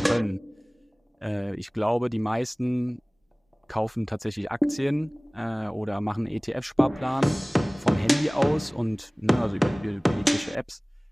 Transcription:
0.05 cross-stick loud
0.05 snare medium
0.05 closed hi-hat medium
0.27 closed hi-hat medium
0.60 closed hi-hat medium
0.92 closed hi-hat medium
0.99 closed hi-hat medium
1.07 closed hi-hat medium
1.14 closed hi-hat medium
1.68 closed hi-hat medium
1.79 closed hi-hat medium
1.90 closed hi-hat medium
2.01 closed hi-hat medium
2.33 closed hi-hat medium
2.66 closed hi-hat medium
2.88 closed hi-hat medium
3.31 closed hi-hat medium
3.53 closed hi-hat medium
3.64 closed hi-hat medium
3.75 closed hi-hat medium
4.07 closed hi-hat medium
4.40 closed hi-hat medium
4.47 closed hi-hat medium
4.55 closed hi-hat medium
4.62 snare loud
5.16 closed hi-hat medium
5.27 closed hi-hat medium
5.38 closed hi-hat medium
5.49 closed hi-hat medium
5.81 closed hi-hat medium
6.14 closed hi-hat soft
6.19 closed hi-hat medium
6.25 closed hi-hat medium
6.30 closed hi-hat medium
6.36 closed hi-hat medium
6.79 kick loud
6.79 snare medium
7.23 kick loud
7.23 crash medium
7.55 kick loud
7.88 kick loud
8.10 snare loud
8.42 kick loud
9.29 kick loud
9.62 kick loud
10.05 kick medium
10.27 snare loud

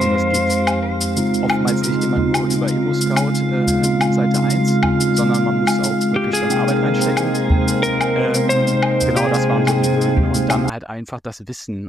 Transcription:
0.00 1.19 F2 medium
0.00 1.13 F3 medium
0.00 1.13 G#3 medium
0.00 1.16 G#3 medium
0.00 1.13 C4 medium
0.00 1.17 C4 medium
0.00 1.17 D#4 medium
0.00 1.13 G4 medium
0.00 1.19 G4 medium
0.00 0.79 C5 medium
0.00 10.70 F5 medium
0.00 shaker soft
0.34 shaker medium
0.50 shaker soft
0.67 low woodblock medium
0.67 shaker soft
1.01 shaker medium
1.16 1.63 C#3 medium
1.16 6.46 C#3 medium
1.16 1.63 G#3 medium
1.16 10.70 G#3 medium
1.16 1.63 C4 medium
1.16 1.63 D#4 medium
1.16 3.81 D#4 medium
1.16 1.64 F4 medium
1.16 6.47 F4 medium
1.16 shaker medium
1.34 shaker soft
1.50 low woodblock medium
1.67 2.12 C#3 medium
1.67 2.13 G#3 medium
1.67 2.13 C4 medium
1.67 2.13 D#4 medium
1.67 2.13 F4 medium
1.67 shaker medium
1.84 shaker soft
2.01 shaker soft
2.15 3.79 C#3 medium
2.15 3.79 G#3 medium
2.15 3.80 C4 medium
2.15 3.80 D#4 medium
2.15 3.81 F4 medium
2.15 udu medium
2.34 low woodblock medium
2.34 shaker medium
2.50 shaker soft
2.68 shaker soft
3.01 shaker medium
3.16 low woodblock medium
3.16 shaker medium
3.35 shaker soft
3.67 udu medium
3.67 shaker medium
3.82 4.29 C#3 medium
3.82 4.30 G#3 medium
3.82 4.30 C4 medium
3.82 4.30 D#4 medium
3.82 4.30 F4 medium
3.82 shaker soft
4.01 low woodblock medium
4.01 shaker soft
4.33 4.79 C#3 medium
4.33 4.79 G#3 medium
4.33 4.79 C4 medium
4.33 4.80 D#4 medium
4.33 4.80 F4 medium
4.33 shaker medium
4.50 shaker soft
4.68 shaker soft
4.81 6.45 C#3 medium
4.81 6.46 G#3 medium
4.81 6.46 C4 medium
4.81 6.46 D#4 medium
4.81 6.47 F4 medium
4.81 udu medium
4.81 low woodblock medium
5.01 shaker medium
5.17 shaker soft
5.34 shaker soft
5.67 low woodblock medium
5.67 shaker medium
5.84 shaker medium
6.01 shaker soft
6.16 6.33 G4 medium
6.33 7.82 G#4 medium
6.33 shaker medium
6.49 6.96 C3 medium
6.49 10.70 C3 medium
6.49 6.96 A#3 medium
6.49 6.97 C4 medium
6.49 10.70 D#4 medium
6.49 6.97 D#4 medium
6.49 9.13 A#4 medium
6.49 10.70 C5 medium
6.49 6.97 G5 medium
6.49 shaker soft
6.68 shaker soft
7.00 7.46 C3 medium
7.00 7.46 A#3 medium
7.00 7.46 C4 medium
7.00 7.46 D#4 medium
7.00 7.47 G5 medium
7.00 shaker medium
7.17 low woodblock medium
7.17 shaker medium
7.35 shaker soft
7.47 9.11 C3 medium
7.47 9.12 A#3 medium
7.47 9.13 C4 medium
7.47 9.13 D#4 medium
7.47 udu medium
7.52 9.14 G5 medium
7.68 shaker medium
7.83 8.46 A#4 medium
7.83 shaker soft
8.01 low woodblock medium
8.01 shaker soft
8.34 shaker medium
8.49 9.18 C5 medium
8.49 shaker soft
8.67 shaker soft
8.83 low woodblock medium
9.01 udu medium
9.01 shaker medium
9.15 9.62 C3 medium
9.15 9.63 A#3 medium
9.15 9.63 C4 medium
9.15 9.63 D#4 medium
9.15 10.13 G#4 medium
9.15 9.63 G5 medium
9.15 shaker soft
9.34 shaker soft
9.66 10.12 C3 medium
9.66 10.12 A#3 medium
9.66 10.13 C4 medium
9.66 10.13 D#4 medium
9.66 10.13 G5 medium
9.66 low woodblock medium
9.66 shaker medium
9.84 shaker soft
10.01 shaker soft
10.14 10.70 C3 medium
10.14 10.70 A#3 medium
10.14 10.70 C4 medium
10.14 10.70 D#4 medium
10.14 udu medium
10.19 10.70 G4 medium
10.35 shaker medium
10.50 low woodblock medium
10.50 shaker soft

